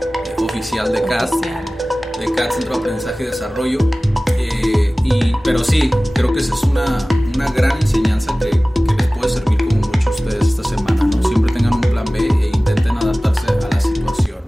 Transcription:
Already playing: analog synth pad E4 A4 D5 G5, synth drone B4
0.02 synth arpeggio sound B4, shaker
0.14 finger snap, low woodblock
0.25 sub bass E1, closed hi-hat
0.38 synth arpeggio sound E4, high woodblock, shaker
0.49 finger snap, low woodblock, shaker
0.72 sub bass E1, closed hi-hat, low woodblock
0.85 synth arpeggio sound B4, shaker
0.96 synth arpeggio sound B4, high woodblock, shaker
1.09 low woodblock
1.20 sub bass E1, closed hi-hat
1.32 synth arpeggio sound E4, low woodblock, shaker
1.43 finger snap, shaker
1.56 high woodblock
1.67 sub bass E1, closed hi-hat, mid tom, low woodblock
1.80 synth arpeggio sound B4, shaker
1.91 synth arpeggio sound B4, low woodblock, shaker
2.03 finger snap
2.14 sub bass E1, closed hi-hat, high woodblock
2.27 synth arpeggio sound E4, low woodblock, shaker
2.38 synth arpeggio sound B4, finger snap, shaker
2.51 closed hi-hat, low woodblock
2.61 sub bass E1, closed hi-hat
2.74 synth arpeggio sound E4, closed hi-hat, high woodblock, shaker
2.85 synth arpeggio sound B4
3.09 synth arpeggio sound B4
3.32 synth arpeggio sound B4
3.56 synth arpeggio sound B4
3.80 synth arpeggio sound E4, synth drone F#4, kick, shaker
3.92 finger snap, low woodblock
4.03 sub bass E1, closed hi-hat, mid tom
4.16 high woodblock, low woodblock, shaker
4.27 synth arpeggio sound B4, finger snap, kick, shaker
4.50 sub bass E1, closed hi-hat, low woodblock
4.63 synth arpeggio sound E4, shaker
4.74 kick, low woodblock, shaker
4.98 sub bass E1, kick, closed hi-hat, high woodblock
5.10 synth arpeggio sound B4, closed hi-hat, mid tom, low woodblock, shaker
5.21 finger snap, kick, shaker
5.34 low woodblock
5.45 sub bass E1, synth arpeggio sound E4, closed hi-hat
5.58 shaker
5.69 kick, low woodblock, shaker
5.81 finger snap, high woodblock
5.92 sub bass E1, synth arpeggio sound B4, closed hi-hat, mid tom, low woodblock
6.05 shaker
6.16 finger snap, kick, shaker
6.29 synth arpeggio sound E4, low woodblock
6.39 sub bass E1, closed hi-hat
6.52 low woodblock, shaker
6.63 kick, high woodblock, shaker
6.76 synth arpeggio sound B4
6.87 sub bass E1, closed hi-hat, low woodblock
6.99 closed hi-hat, shaker
7.10 synth arpeggio sound E4, finger snap, kick, low woodblock, shaker
7.34 sub bass E1, closed hi-hat
7.47 high woodblock, low woodblock, shaker
7.58 synth arpeggio sound B4, kick, shaker
7.70 finger snap, low woodblock
7.81 sub bass E1, closed hi-hat, mid tom
7.94 synth arpeggio sound E4, shaker
8.05 finger snap, kick, low woodblock, shaker
8.28 sub bass E1, closed hi-hat, high woodblock, low woodblock
8.41 synth arpeggio sound B4, shaker
8.52 kick, shaker
8.65 low woodblock
8.76 sub bass E1, synth arpeggio sound E4, kick, closed hi-hat
8.88 closed hi-hat, mid tom, low woodblock, shaker
8.99 finger snap, kick, shaker
9.12 high woodblock
9.23 sub bass E1, synth arpeggio sound B4, closed hi-hat, low woodblock
9.36 shaker
9.47 kick, low woodblock, shaker
9.59 synth arpeggio sound E4, finger snap
9.70 sub bass E1, closed hi-hat, mid tom
9.83 low woodblock, shaker
9.94 finger snap, kick, high woodblock, shaker
10.07 synth arpeggio sound B4, low woodblock
10.17 sub bass E1, closed hi-hat
10.30 shaker
10.41 synth arpeggio sound E4, kick, low woodblock, shaker
10.65 sub bass E1, closed hi-hat, low woodblock
10.77 closed hi-hat, high woodblock, shaker
10.88 synth arpeggio sound E4, finger snap, kick, shaker
11.01 synth arpeggio sound D4, low woodblock
11.12 sub bass B1, closed hi-hat
11.25 synth arpeggio sound F#4, low woodblock, shaker
11.36 synth arpeggio sound E4, kick, shaker
11.48 finger snap, low woodblock
11.59 sub bass E1, closed hi-hat, mid tom
11.72 high woodblock, low woodblock, shaker
11.83 synth arpeggio sound B4, finger snap, kick, shaker
12.06 sub bass E1, closed hi-hat, low woodblock
12.19 synth arpeggio sound E4, shaker
12.30 kick, low woodblock, shaker
12.54 sub bass E1, kick, closed hi-hat, high woodblock
12.66 synth arpeggio sound B4, closed hi-hat, mid tom, low woodblock, shaker
12.77 finger snap, kick, shaker
12.90 low woodblock
13.01 sub bass E1, synth arpeggio sound E4, closed hi-hat
13.14 shaker
13.24 kick, low woodblock, shaker
13.37 finger snap, high woodblock
13.48 sub bass E1, synth arpeggio sound B4, closed hi-hat, mid tom, low woodblock
13.61 shaker
13.72 finger snap, kick, shaker
13.84 synth arpeggio sound E4, low woodblock
13.95 sub bass E1, closed hi-hat
14.08 low woodblock, shaker
14.19 kick, high woodblock, shaker

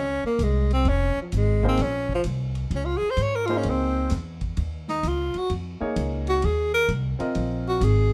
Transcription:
Already playing: upright bass C#2, tenor saxophone C#4
0.24 tenor saxophone A#3, muted upright bass stroke
0.39 upright bass C2, hi-hat pedal, ride
0.44 tenor saxophone G#3
0.71 tenor saxophone C4, ride
0.85 upright bass F1, ride
0.89 tenor saxophone C#4
1.16 muted upright bass stroke
1.22 tenor saxophone F3
1.32 upright bass G#1, hi-hat pedal, ride
1.37 tenor saxophone G#3
1.63 grand piano A#3 D#4 G#4 C5, kick
1.69 tenor saxophone C4
1.77 upright bass A#1, snare, ride
1.83 tenor saxophone C#4
2.09 kick
2.15 tenor saxophone F3
2.24 upright bass C2, hi-hat pedal, ride
2.55 ride
2.70 upright bass C#2, ride
2.76 tenor saxophone C#4
2.85 tenor saxophone F4
2.97 tenor saxophone G#4
3.02 muted upright bass stroke
3.11 tenor saxophone C5
3.17 upright bass G#2, hi-hat pedal, ride
3.22 tenor saxophone C#5
3.35 tenor saxophone A#4
3.46 grand piano A#3 D#4 G#4, tenor saxophone F4, ride
3.50 grand piano C5
3.57 tenor saxophone C#4
3.63 upright bass C#2, ride
3.70 tenor saxophone C4
4.10 upright bass E2, snare, hi-hat pedal, ride
4.41 kick, ride
4.57 upright bass D#2, ride
4.88 tenor saxophone D#4, snare
5.03 upright bass C#2, hi-hat pedal, ride
5.08 tenor saxophone F4
5.34 muted upright bass stroke, ride
5.38 tenor saxophone F#4
5.50 upright bass F2, ride
5.80 grand piano A#3 D#4 G#4 C#5, muted upright bass stroke
5.96 upright bass C#2, hi-hat pedal, ride
6.27 tenor saxophone F#4, ride
6.42 upright bass D#2, tenor saxophone G#4, ride
6.74 tenor saxophone A#4
6.88 upright bass C2, hi-hat pedal, ride
7.19 grand piano C4 F4 A#4 D#5, muted upright bass stroke, ride
7.35 upright bass A#1, ride
7.68 tenor saxophone F#4
7.81 upright bass G#1, tenor saxophone G#4, hi-hat pedal, ride

